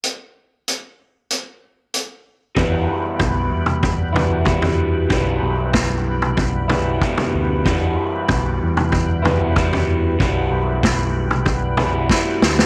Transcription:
<<
  \new Staff \with { instrumentName = "Tonewheel organ" } { \time 4/4 \key e \minor \tempo 4 = 95 r1 | <e' b' g'' b''>1~ | <e' b' g'' b''>1~ | <e' b' g'' b''>1~ |
<e' b' g'' b''>1 | }
  \new Staff \with { instrumentName = "Clean electric guitar" } { \clef bass \time 4/4 \key e \minor r1 | <e, b, e g b e'>2~ <e, b, e g b e'>8 <e, b, e g b e'>8 <e, b, e g b e'>4 | <e, b, e g b e'>2~ <e, b, e g b e'>8 <e, b, e g b e'>8 <e, b, e g b e'>4 | <e, b, e g b e'>2~ <e, b, e g b e'>8 <e, b, e g b e'>8 <e, b, e g b e'>4 |
<e, b, e g b e'>2~ <e, b, e g b e'>8 <e, b, e g b e'>8 <e, b, e g b e'>4 | }
  \new Staff \with { instrumentName = "Picked electric bass" } { \clef bass \time 4/4 \key e \minor r1 | e,8 r8 b,,8 e,4 e,16 e,4~ e,16 | b,,8 b,,8 b,,2 r8 d,8 | e,8 r8 b,,8 e,4 e,16 e,4~ e,16 |
b,,8 b,,8 b,,2 r8 d,8 | }
  \new DrumStaff \with { instrumentName = "Drums" } \drummode { \time 4/4 hh4 hh4 hh4 hh4 | <bd tomfh>4 <bd tomfh>8. toml16 <bd tomfh>8 <tomfh toml>8 <bd toml>16 tomfh8. | <bd tomfh>4 <bd sn tomfh>8. toml16 <bd tomfh>8 <tomfh toml>8 <bd toml>16 <tomfh toml>8. | <bd tomfh>4 <bd tomfh>8. toml16 <bd tomfh>8 <tomfh toml>8 <bd toml>16 tomfh8. |
<bd tomfh>4 <bd sn tomfh>8. toml16 <bd tomfh>8 <tomfh toml>8 <bd sn>8 sn16 sn16 | }
>>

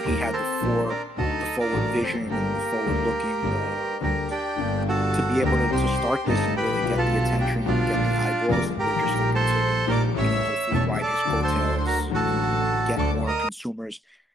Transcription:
<<
  \new Staff \with { instrumentName = "Violin section" } { \time 4/4 \key g \minor \tempo 4 = 107 bes8 c'4 d'8 ees'8. d'8. c'8 | bes2. bes''8 g''8~ | g''8 a''4 bes''8 c'''4 a''8 b''8~ | b''16 a''8. g''8 f''4. d'''8 bes''8~ |
bes''8 c'''4 d'''8 e'''4 cis'''16. e'''32 d'''8~ | d'''16 c'''8~ c'''32 c'''32 bes''8 a''4. d'''8 ees'''8 | }
  \new Staff \with { instrumentName = "Bandoneon" } { \time 4/4 \key g \minor << { bes'8 c''4 d''8 ees''8. d''8. c''8 | bes'2. bes'8 g'8~ | g'8 a'4 bes'8 c''4 a'8 b'8~ | b'16 a'8. g'8 f'4. d''8 bes'8~ |
bes'8 c''4 d''8 e''4 cis''16. e''32 d''8~ | d''16 c''8~ c''32 c''32 bes'8 a'4. d''8 ees''8 | } \\ { g'8 a'4 bes'8 a'8. bes'8. a'8 | g'2. g'8 d'8~ | d'8 fis'4 g'8 g'4 ees'8 g'8~ | g'16 f'8. d'8 d'4. bes'8 g'8~ |
g'8 a'4 bes'8 cis''4 a'8 a'8~ | a'16 a'8. fis'8 fis'4. a'8 bes'8 | } >> }
  \new Staff \with { instrumentName = "String section" } { \time 4/4 \key g \minor <bes ees' g'>8 r8 <bes ees' g'>8 r8 <a d' fis'>8 r8 <a d' fis'>8 r8 | <bes g' a'>8 r8 <bes g' a'>8 r8 <bes g' a'>8 r8 <bes g' a'>8 r8 | <g bes d'>4. <bes d' g'>8 <c' ees' g'>8 r8 <c' ees' g'>8 r8 | <b f' g'>4. <b f' g'>8 <bes d' aes'>8 r8 <bes d' aes'>8 r8 |
<bes ees' g'>4. <bes ees' g'>8 <a cis' g'>8 r8 <a cis' g'>8 r8 | <a d' fis'>4. <a d' fis'>4. <a d' fis'>8 r8 | }
  \new Staff \with { instrumentName = "Grand piano" } { \clef bass \time 4/4 \key g \minor <ees, ees g bes g'>8 r8 <bes,, bes, ees g bes g'>8 r8 <d, d fis a fis'>8 r8 <a,, a, d fis a fis'>8 r32 e,32 f,32 fis,32 | <g,, g, g bes d' a'>8 r8 <d, d g bes d' a'>8 r8 <g,, g, g bes d' a'>8 r8 <d, d g bes d' a'>8 r8 | <g,, g, d g bes d'>4. <d, d g bes g'>8 <c, c ees g c' g'>8 r8 <g,, g, ees g c' g'>8 r32 aes,,32 a,,32 bes,,32 | <b,, b, d g b f'>4. <b,, b, d g b f'>8 <bes,, bes, d aes bes f'>8 r8 <f,, f, d aes bes f'>8 r32 g,,32 aes,,32 a,,32 |
<bes,, bes, ees g bes g'>4. <bes,, bes, ees g bes g'>8 <a,, a, cis g a e'>8 r8 <e,, e, cis g a e'>8 r8 | <d, d fis a fis'>4. <a,, a, d fis a fis'>4. <d, d fis a fis'>8 r8 | }
  \new Staff \with { instrumentName = "Double bass" } { \clef bass \time 4/4 \key g \minor ees,8 r8 bes,,8 r8 d,8 r8 a,,8 f,,8 | g,,8 r8 d,8 r8 g,,8 r8 d,8 r8 | g,,4. d,8 c,8 r8 g,,8 a,,8 | b,,4. b,,8 bes,,8 r8 f,,8 aes,,8 |
bes,,4. bes,,8 a,,8 r8 e,,8 r8 | d,4. a,,4. d,8 r8 | }
>>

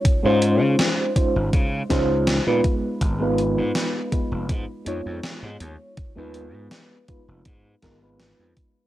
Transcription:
<<
  \new Staff \with { instrumentName = "FM electric piano" } { \time 4/4 \key aes \major \tempo 4 = 81 <aes des' ees' f' des''>16 <aes des' ees' f' c''>4~ <aes des' ees' f' c''>16 <aes des' ees' f' c''>4 <aes des' ees' f' c''>8. <aes ces' ees' f' ces''>8.~ | <aes ces' ees' f' ces''>16 <aes ces' ees' f' ces''>4~ <aes ces' ees' f' ces''>16 <aes ces' ees' f' ces''>4 <aes ces' ees' f' des''>4.~ | <aes ces' ees' f' des''>16 <aes ces' ees' f' ces''>4~ <aes ces' ees' f' ces''>16 <aes ces' ees' f' ces''>4 <aes ces' ees' f' bes'>16 <aes ces' ees' f' ces''>4~ <aes ces' ees' f' ces''>16 | }
  \new Staff \with { instrumentName = "Slap bass" } { \clef bass \time 4/4 \key aes \major r16 aes,8 des16 r8. aes,,16 des8 des,8. bes,16 r8 | aes,,8. aes,16 r8. f,,16 aes,16 r16 f,16 f,16 r16 aes,16 ees,16 r16 | r16 ees,8 aes,16 r8. f,,16 aes,8 aes,,8. f,16 r8 | }
  \new DrumStaff \with { instrumentName = "Drums" } \drummode { \time 4/4 <hh bd>8 hh8 <hh sn>8 <hh bd>8 <hh bd>8 <hh bd sn>8 <hh sn>8 <hh bd>8 | <hh bd>8 hh8 <hh sn>8 <hh bd>8 <hh bd>8 hh8 <hh sn>8 hh8 | <hh bd>8 hh8 <hh sn>8 <hh bd>8 <hh bd>8 <hh bd sn>8 <hh sn>8 <hh bd>8 | }
>>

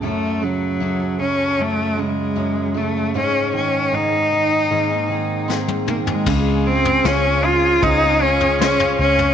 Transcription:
<<
  \new Staff \with { instrumentName = "Analog synth pad" } { \time 4/4 \key des \major \tempo 4 = 77 r1 | r1 | <aes' f'' aes''>1 | }
  \new Staff \with { instrumentName = "Cello" } { \time 4/4 \key des \major a8 ges4 des'8 a8 aes4 a8 | des'8 des'8 ees'2 r8 bes16 aes16~ | aes8 c'8 des'8 f'8 ees'8 des'8 des'8 des'8 | }
  \new Staff \with { instrumentName = "Steel-string acoustic guitar" } { \time 4/4 \key des \major <ges des' ges' a'>8 <ges des' ges' a'>8 <ges des' ges' a'>16 <des' ges' a'>8 <des' ges' a'>8 <des' ges' a'>16 <ges des' ges'>8 <ges des' ges'>8 <ges des' ges' a'>16 <des' ges' a'>16 | <aes, des aes des' ees' aes'>8 <aes des' ees' aes'>8 <aes, des aes des' ees' aes'>16 <aes des' ees' aes'>8 <aes des' ees' aes'>16 <aes, ees bes c' ees' aes'>16 <bes c' ees' aes'>16 <bes c' ees' aes'>8 <aes, ees bes c' ees' aes'>8 <bes c' ees' aes'>16 <bes c' ees' aes'>16 | <des aes c' f' aes'>8 <aes c' f' aes'>8 <des aes c' f' aes'>16 <c' f' aes'>16 <aes c' aes'>8. <c' f' aes'>16 <aes f' aes'>8 <des aes f' aes'>8 <aes c' f' aes'>16 <c' f' aes'>16 | }
  \new Staff \with { instrumentName = "Grand piano" } { \clef bass \time 4/4 \key des \major ges,8 des8 ges,8 des8 ges,8 des8 ges,8 des8 | aes,8 ees8 aes,8 ees8 aes,8 ees8 c'8 ees8 | des4 <des' f' c''>4 <des' f' c''>4 <des' f' c''>4 | }
  \new Staff \with { instrumentName = "Fingered electric bass" } { \clef bass \time 4/4 \key des \major r1 | r1 | des,4 des,4 des,4. des,8 | }
  \new DrumStaff \with { instrumentName = "Drums" } \drummode { \time 4/4 r4 r4 r4 r4 | r4 r4 r4 sn16 tommh16 toml16 tomfh16 | <cymc bd tomfh>8. tomfh16 sn4 <bd tomfh>8. tomfh16 sn16 tomfh8 tomfh16 | }
>>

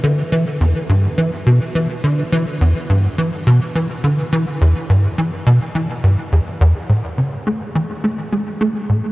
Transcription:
\new Staff \with { instrumentName = "Analog synth bass" } { \clef bass \time 4/4 \key e \dorian \tempo 4 = 105 d8 e8 e,8 g,8 e8 b,8 e8 d8 | e8 e,8 g,8 e8 b,8 e8 d8 e8 | e,8 g,8 e8 b,8 e8 g,8 e,8 e,8 | \key a \major a,8 cis8 a8 e8 a8 gis8 a8 a,8 | }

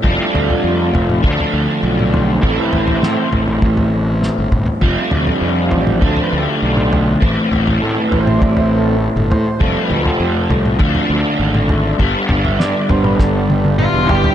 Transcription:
<<
  \new Staff \with { instrumentName = "Lead electric guitar" } { \time 4/4 \key a \minor \tempo 4 = 100 r1 | r1 | r1 | r1 |
r1 | r2. f'8 g'8 | }
  \new Staff \with { instrumentName = "Transistor combo organ" } { \time 4/4 \key a \minor e'8 f'4. r4 \tuplet 3/2 { f'4 g'8 } | \tuplet 3/2 { a'8 b'8 c''8~ } c''8. r2 r16 | r4 \tuplet 3/2 { f'4 g'8 a'8 b'8 g'8~ } g'8. r16 | r4 \tuplet 3/2 { a'8 b'8 c''8 d''8 c''8 a'8~ } a'16 r16 c''8 |
\tuplet 3/2 { a'8 b'8 a'8 g'8 a'8. r16 } r2 | r8 f''16 e''16 d''8 c''16 b'16 a'8 g'16 f'16 e'4 | }
  \new Staff \with { instrumentName = "Transistor combo organ" } { \time 4/4 \key a \minor <g a d'>4. r8 <f c'>2 | <a c' e'>4. r8 <a c' e'>8 r4. | <g a d'>2 <f c'>8 r4. | r4. <a c' e'>4. r4 |
<g a d'>8 r4. <f c'>8 r4. | r4. <g b d'>2~ <g b d'>8 | }
  \new Staff \with { instrumentName = "Overdriven electric guitar" } { \time 4/4 \key a \minor <f a c' f'>2 <d a d' f'>2 | <a, e a c' e'>1 | <f a c' f'>2 <d a d' f'>2 | <a, e a c' e'>1 |
<f a c' f'>2 <d a d' f'>2 | <g, d g b d'>1 | }
  \new Staff \with { instrumentName = "Fingered electric bass" } { \clef bass \time 4/4 \key a \minor f,,16 r16 d,16 r16 f,8 f,,8 d,16 r16 d,16 r16 b,,4 | a,,16 r16 a,,8 a,16 r16 a,,8 a,,4~ a,,16 g,,16 g,,16 r16 | f,,16 r16 d,16 r16 f,8 a,,8 d,16 r16 d,16 r16 b,,4 | a,,16 r16 a,,8 a,16 r16 a,,8 a,,4~ a,,16 g,,16 a,16 r16 |
f,,16 r16 d,16 r16 f,8 c,8 d,16 r16 d,16 r16 gis,,4 | g,,16 r16 g,,8 g,16 r16 g,,8 g,,4~ g,,16 e,,16 g,,16 r16 | }
  \new DrumStaff \with { instrumentName = "Drums" } \drummode { \time 4/4 <bd tomfh>8 tomfh16 tomfh16 r8 tomfh16 toml16 <bd tomfh>16 tomfh8. r16 toml16 tomfh8 | <bd tomfh>8 tomfh16 tomfh16 sn8 tomfh16 toml16 <bd tomfh>16 tomfh8. sn8 <bd tomfh toml>16 tomfh16 | <bd tomfh>8 tomfh16 tomfh16 r8 tomfh16 toml16 <bd tomfh>16 tomfh8. r16 toml16 tomfh8 | <bd tomfh>8 tomfh16 tomfh16 r8 tomfh16 toml16 <bd tomfh>16 tomfh8. r16 toml16 tomfh8 |
<bd tomfh>8 tomfh16 tomfh16 r8 tomfh16 toml16 <bd tomfh>16 tomfh8. r16 toml16 tomfh8 | <bd tomfh>8 tomfh16 tomfh16 sn8 tomfh16 toml16 <bd sn>8 tommh16 tommh16 toml8 tomfh16 tomfh16 | }
>>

